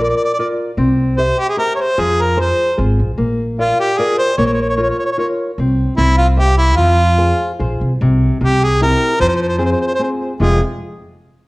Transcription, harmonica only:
0, 0, Header, 1, 2, 480
1, 0, Start_track
1, 0, Key_signature, -4, "minor"
1, 0, Tempo, 400267
1, 938, Time_signature, 3, 2, 24, 8
1, 13756, End_track
2, 0, Start_track
2, 0, Title_t, "Harmonica"
2, 0, Program_c, 0, 22
2, 36, Note_on_c, 0, 74, 64
2, 102, Note_off_c, 0, 74, 0
2, 109, Note_on_c, 0, 74, 50
2, 190, Note_off_c, 0, 74, 0
2, 197, Note_on_c, 0, 74, 67
2, 286, Note_off_c, 0, 74, 0
2, 294, Note_on_c, 0, 74, 61
2, 381, Note_off_c, 0, 74, 0
2, 399, Note_on_c, 0, 74, 65
2, 460, Note_off_c, 0, 74, 0
2, 467, Note_on_c, 0, 74, 54
2, 557, Note_off_c, 0, 74, 0
2, 1414, Note_on_c, 0, 72, 95
2, 1670, Note_on_c, 0, 67, 98
2, 1688, Note_off_c, 0, 72, 0
2, 1781, Note_off_c, 0, 67, 0
2, 1788, Note_on_c, 0, 68, 78
2, 1891, Note_off_c, 0, 68, 0
2, 1899, Note_on_c, 0, 70, 88
2, 2066, Note_off_c, 0, 70, 0
2, 2097, Note_on_c, 0, 73, 61
2, 2164, Note_on_c, 0, 72, 89
2, 2182, Note_off_c, 0, 73, 0
2, 2395, Note_on_c, 0, 68, 90
2, 2413, Note_off_c, 0, 72, 0
2, 2652, Note_on_c, 0, 70, 84
2, 2670, Note_off_c, 0, 68, 0
2, 2870, Note_off_c, 0, 70, 0
2, 2884, Note_on_c, 0, 72, 87
2, 3323, Note_off_c, 0, 72, 0
2, 4313, Note_on_c, 0, 65, 85
2, 4540, Note_off_c, 0, 65, 0
2, 4553, Note_on_c, 0, 67, 87
2, 4770, Note_on_c, 0, 68, 85
2, 4788, Note_off_c, 0, 67, 0
2, 5010, Note_off_c, 0, 68, 0
2, 5018, Note_on_c, 0, 72, 94
2, 5241, Note_off_c, 0, 72, 0
2, 5250, Note_on_c, 0, 73, 82
2, 5341, Note_off_c, 0, 73, 0
2, 5353, Note_on_c, 0, 73, 63
2, 5434, Note_off_c, 0, 73, 0
2, 5441, Note_on_c, 0, 73, 61
2, 5527, Note_off_c, 0, 73, 0
2, 5534, Note_on_c, 0, 73, 61
2, 5615, Note_off_c, 0, 73, 0
2, 5627, Note_on_c, 0, 73, 65
2, 5705, Note_off_c, 0, 73, 0
2, 5710, Note_on_c, 0, 73, 59
2, 5779, Note_off_c, 0, 73, 0
2, 5786, Note_on_c, 0, 73, 63
2, 5869, Note_off_c, 0, 73, 0
2, 5876, Note_on_c, 0, 73, 50
2, 5965, Note_off_c, 0, 73, 0
2, 5986, Note_on_c, 0, 73, 57
2, 6056, Note_off_c, 0, 73, 0
2, 6063, Note_on_c, 0, 73, 65
2, 6128, Note_off_c, 0, 73, 0
2, 6135, Note_on_c, 0, 73, 65
2, 6217, Note_off_c, 0, 73, 0
2, 6224, Note_on_c, 0, 73, 60
2, 6314, Note_off_c, 0, 73, 0
2, 7159, Note_on_c, 0, 64, 91
2, 7392, Note_off_c, 0, 64, 0
2, 7409, Note_on_c, 0, 65, 99
2, 7516, Note_off_c, 0, 65, 0
2, 7649, Note_on_c, 0, 67, 94
2, 7878, Note_off_c, 0, 67, 0
2, 7891, Note_on_c, 0, 64, 85
2, 8106, Note_off_c, 0, 64, 0
2, 8113, Note_on_c, 0, 65, 106
2, 9053, Note_off_c, 0, 65, 0
2, 10122, Note_on_c, 0, 67, 90
2, 10356, Note_on_c, 0, 68, 103
2, 10374, Note_off_c, 0, 67, 0
2, 10580, Note_off_c, 0, 68, 0
2, 10587, Note_on_c, 0, 70, 94
2, 11020, Note_off_c, 0, 70, 0
2, 11036, Note_on_c, 0, 72, 116
2, 11122, Note_off_c, 0, 72, 0
2, 11137, Note_on_c, 0, 72, 77
2, 11212, Note_off_c, 0, 72, 0
2, 11219, Note_on_c, 0, 72, 73
2, 11287, Note_off_c, 0, 72, 0
2, 11295, Note_on_c, 0, 72, 70
2, 11366, Note_off_c, 0, 72, 0
2, 11373, Note_on_c, 0, 72, 72
2, 11462, Note_off_c, 0, 72, 0
2, 11483, Note_on_c, 0, 72, 52
2, 11563, Note_off_c, 0, 72, 0
2, 11576, Note_on_c, 0, 72, 66
2, 11647, Note_off_c, 0, 72, 0
2, 11654, Note_on_c, 0, 72, 51
2, 11740, Note_off_c, 0, 72, 0
2, 11764, Note_on_c, 0, 72, 64
2, 11831, Note_off_c, 0, 72, 0
2, 11838, Note_on_c, 0, 72, 66
2, 11918, Note_off_c, 0, 72, 0
2, 11926, Note_on_c, 0, 72, 79
2, 12006, Note_off_c, 0, 72, 0
2, 12032, Note_on_c, 0, 72, 51
2, 12107, Note_off_c, 0, 72, 0
2, 12479, Note_on_c, 0, 68, 73
2, 12709, Note_off_c, 0, 68, 0
2, 13756, End_track
0, 0, End_of_file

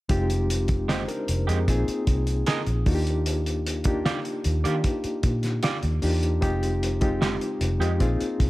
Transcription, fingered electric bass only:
0, 0, Header, 1, 3, 480
1, 0, Start_track
1, 0, Tempo, 790931
1, 56, Time_signature, 4, 2, 24, 8
1, 5155, End_track
2, 0, Start_track
2, 0, Title_t, "Fingered electric bass"
2, 0, Program_c, 0, 33
2, 61, Note_on_c, 0, 29, 92
2, 635, Note_off_c, 0, 29, 0
2, 782, Note_on_c, 0, 29, 78
2, 887, Note_off_c, 0, 29, 0
2, 902, Note_on_c, 0, 41, 78
2, 1007, Note_off_c, 0, 41, 0
2, 1022, Note_on_c, 0, 34, 90
2, 1127, Note_off_c, 0, 34, 0
2, 1259, Note_on_c, 0, 36, 77
2, 1473, Note_off_c, 0, 36, 0
2, 1620, Note_on_c, 0, 34, 77
2, 1726, Note_off_c, 0, 34, 0
2, 1740, Note_on_c, 0, 39, 82
2, 2490, Note_off_c, 0, 39, 0
2, 2704, Note_on_c, 0, 39, 90
2, 2808, Note_off_c, 0, 39, 0
2, 2823, Note_on_c, 0, 51, 74
2, 2928, Note_off_c, 0, 51, 0
2, 3179, Note_on_c, 0, 46, 82
2, 3393, Note_off_c, 0, 46, 0
2, 3540, Note_on_c, 0, 39, 83
2, 3646, Note_off_c, 0, 39, 0
2, 3662, Note_on_c, 0, 40, 80
2, 3875, Note_off_c, 0, 40, 0
2, 3900, Note_on_c, 0, 29, 93
2, 4474, Note_off_c, 0, 29, 0
2, 4618, Note_on_c, 0, 29, 79
2, 4725, Note_off_c, 0, 29, 0
2, 4738, Note_on_c, 0, 41, 75
2, 4845, Note_off_c, 0, 41, 0
2, 4859, Note_on_c, 0, 34, 85
2, 4966, Note_off_c, 0, 34, 0
2, 5098, Note_on_c, 0, 36, 80
2, 5155, Note_off_c, 0, 36, 0
2, 5155, End_track
3, 0, Start_track
3, 0, Title_t, "Muted fingered electric bass strokes"
3, 3061, Note_on_c, 9, 29, 43
3, 3122, Note_off_c, 9, 29, 0
3, 4983, Note_on_c, 9, 29, 43
3, 5044, Note_off_c, 9, 29, 0
3, 5155, End_track
0, 0, End_of_file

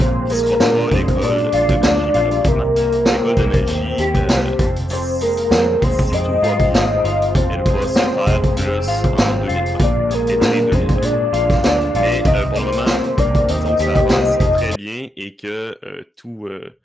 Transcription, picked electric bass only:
0, 0, Header, 1, 2, 480
1, 0, Start_track
1, 0, Tempo, 612870
1, 1913, Time_signature, 4, 2, 24, 8
1, 11557, End_track
2, 0, Start_track
2, 0, Title_t, "Picked electric bass"
2, 0, Program_c, 0, 34
2, 0, Note_on_c, 0, 34, 88
2, 475, Note_on_c, 0, 46, 81
2, 487, Note_off_c, 0, 34, 0
2, 666, Note_off_c, 0, 46, 0
2, 714, Note_on_c, 0, 41, 82
2, 906, Note_off_c, 0, 41, 0
2, 961, Note_on_c, 0, 46, 94
2, 1150, Note_off_c, 0, 46, 0
2, 1198, Note_on_c, 0, 34, 72
2, 1388, Note_off_c, 0, 34, 0
2, 1441, Note_on_c, 0, 38, 90
2, 1630, Note_off_c, 0, 38, 0
2, 1683, Note_on_c, 0, 34, 76
2, 1871, Note_off_c, 0, 34, 0
2, 1919, Note_on_c, 0, 36, 92
2, 2498, Note_off_c, 0, 36, 0
2, 2639, Note_on_c, 0, 36, 95
2, 2829, Note_off_c, 0, 36, 0
2, 2881, Note_on_c, 0, 39, 81
2, 3070, Note_off_c, 0, 39, 0
2, 3121, Note_on_c, 0, 39, 81
2, 3310, Note_off_c, 0, 39, 0
2, 3355, Note_on_c, 0, 36, 89
2, 3547, Note_off_c, 0, 36, 0
2, 3597, Note_on_c, 0, 29, 84
2, 4313, Note_on_c, 0, 41, 85
2, 4325, Note_off_c, 0, 29, 0
2, 4506, Note_off_c, 0, 41, 0
2, 4559, Note_on_c, 0, 39, 74
2, 4749, Note_off_c, 0, 39, 0
2, 4791, Note_on_c, 0, 41, 100
2, 4985, Note_off_c, 0, 41, 0
2, 5033, Note_on_c, 0, 44, 85
2, 5226, Note_off_c, 0, 44, 0
2, 5275, Note_on_c, 0, 32, 89
2, 5467, Note_off_c, 0, 32, 0
2, 5515, Note_on_c, 0, 31, 81
2, 5758, Note_off_c, 0, 31, 0
2, 5758, Note_on_c, 0, 29, 86
2, 6338, Note_off_c, 0, 29, 0
2, 6477, Note_on_c, 0, 29, 88
2, 6668, Note_off_c, 0, 29, 0
2, 6715, Note_on_c, 0, 29, 84
2, 6951, Note_off_c, 0, 29, 0
2, 6951, Note_on_c, 0, 32, 76
2, 7145, Note_off_c, 0, 32, 0
2, 7195, Note_on_c, 0, 32, 84
2, 7387, Note_off_c, 0, 32, 0
2, 7436, Note_on_c, 0, 29, 84
2, 7628, Note_off_c, 0, 29, 0
2, 7673, Note_on_c, 0, 34, 95
2, 8160, Note_on_c, 0, 46, 86
2, 8172, Note_off_c, 0, 34, 0
2, 8350, Note_off_c, 0, 46, 0
2, 8397, Note_on_c, 0, 41, 82
2, 8588, Note_off_c, 0, 41, 0
2, 8633, Note_on_c, 0, 46, 100
2, 8826, Note_off_c, 0, 46, 0
2, 8871, Note_on_c, 0, 34, 78
2, 9065, Note_off_c, 0, 34, 0
2, 9112, Note_on_c, 0, 38, 93
2, 9306, Note_off_c, 0, 38, 0
2, 9357, Note_on_c, 0, 34, 78
2, 9549, Note_off_c, 0, 34, 0
2, 9597, Note_on_c, 0, 36, 93
2, 10178, Note_off_c, 0, 36, 0
2, 10323, Note_on_c, 0, 36, 96
2, 10512, Note_off_c, 0, 36, 0
2, 10561, Note_on_c, 0, 39, 86
2, 10751, Note_off_c, 0, 39, 0
2, 10803, Note_on_c, 0, 39, 83
2, 10992, Note_off_c, 0, 39, 0
2, 11041, Note_on_c, 0, 36, 86
2, 11231, Note_off_c, 0, 36, 0
2, 11281, Note_on_c, 0, 29, 84
2, 11557, Note_off_c, 0, 29, 0
2, 11557, End_track
0, 0, End_of_file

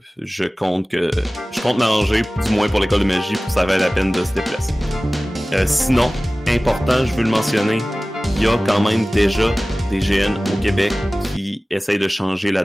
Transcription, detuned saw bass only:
0, 0, Header, 1, 2, 480
1, 0, Start_track
1, 0, Key_signature, -2, "minor"
1, 0, Tempo, 444444
1, 1220, Time_signature, 4, 2, 24, 8
1, 12276, End_track
2, 0, Start_track
2, 0, Title_t, "Detuned saw bass"
2, 0, Program_c, 0, 39
2, 5061, Note_on_c, 0, 26, 97
2, 5362, Note_off_c, 0, 26, 0
2, 5434, Note_on_c, 0, 38, 92
2, 5723, Note_off_c, 0, 38, 0
2, 5779, Note_on_c, 0, 38, 88
2, 5868, Note_off_c, 0, 38, 0
2, 6019, Note_on_c, 0, 26, 87
2, 6109, Note_off_c, 0, 26, 0
2, 6260, Note_on_c, 0, 26, 91
2, 6562, Note_off_c, 0, 26, 0
2, 6633, Note_on_c, 0, 26, 84
2, 6704, Note_off_c, 0, 26, 0
2, 6979, Note_on_c, 0, 26, 104
2, 7281, Note_off_c, 0, 26, 0
2, 7354, Note_on_c, 0, 38, 93
2, 7643, Note_off_c, 0, 38, 0
2, 7700, Note_on_c, 0, 38, 85
2, 7789, Note_off_c, 0, 38, 0
2, 8899, Note_on_c, 0, 31, 101
2, 9201, Note_off_c, 0, 31, 0
2, 9272, Note_on_c, 0, 43, 87
2, 9562, Note_off_c, 0, 43, 0
2, 9618, Note_on_c, 0, 43, 86
2, 9708, Note_off_c, 0, 43, 0
2, 9859, Note_on_c, 0, 31, 85
2, 9948, Note_off_c, 0, 31, 0
2, 10096, Note_on_c, 0, 31, 93
2, 10400, Note_off_c, 0, 31, 0
2, 10473, Note_on_c, 0, 31, 87
2, 10544, Note_off_c, 0, 31, 0
2, 10818, Note_on_c, 0, 31, 97
2, 11121, Note_off_c, 0, 31, 0
2, 11192, Note_on_c, 0, 43, 88
2, 11482, Note_off_c, 0, 43, 0
2, 11543, Note_on_c, 0, 43, 86
2, 11630, Note_off_c, 0, 43, 0
2, 11780, Note_on_c, 0, 31, 90
2, 11869, Note_off_c, 0, 31, 0
2, 12020, Note_on_c, 0, 31, 95
2, 12276, Note_off_c, 0, 31, 0
2, 12276, End_track
0, 0, End_of_file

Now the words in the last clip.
je compte que je compte m'arranger, du moins pour l'école de magie, pour que ça vaille la peine de se déplacer. Euh, sinon, important, je veux le mentionner, il y a quand même déjà des GN au Québec qui essayent de changer la